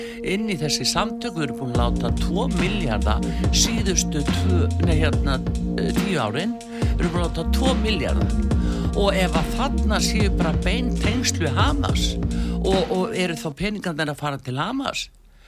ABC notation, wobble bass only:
X:1
M:4/4
L:1/16
Q:"Swing 16ths" 1/4=142
K:Bbm
V:1 name="Wobble bass" clef=bass
z16 | B,,,8 F,,,3 D,,2 B,,,3 | B,,,8 F,,8 | B,,,8 z8 |
z6 C,,4 B,,, z C,,2 D,,2 | B,,,8 F,,,3 D,,2 B,,,3 | B,,,8 G,,8 | B,,,8 z8 |]